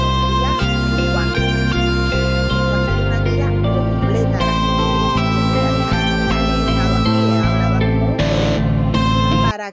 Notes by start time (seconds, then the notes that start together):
Already playing: C2 C3 A#3 F4 G4 C5
0.22 C5
0.59 C2 G4 F5
0.98 F4 C5
1.35 C2 C3 A#4 G5
1.72 C2 F4 F5
2.12 C2 G4 C5
2.50 C2 C5
2.88 G1 G4
3.25 F4 A#4
3.64 A1 A2 A3 G4 D5
4.02 A1 C4
4.40 A1 E4 C5
4.79 A4
5.15 A1 E4 E5
5.54 C4 C5
5.91 A1 A2 A4 G5
6.29 A1 C4 E5
6.68 A1 E4 C5
7.05 A2 A4 C5
7.43 A1 E4
7.81 C4 A4
8.18 A1 D2 A2 D3 C4 F4 D5
8.56 A1 D2 A2 A3
8.94 A1 D2 A2 C4 C5
9.31 D2 A2 F4